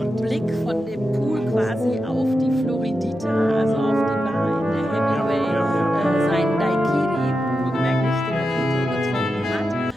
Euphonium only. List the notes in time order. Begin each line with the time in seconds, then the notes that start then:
Already playing: G#3
0.12 A3
0.40 G#3
0.67 E3
0.96 G#3
1.51 A3
1.79 B3
2.07 C4
2.63 F3
3.20 A3
3.76 A3
4.33 E3
4.89 A3
5.46 F3
5.74 E3
6.02 D3
6.58 A3
6.87 G3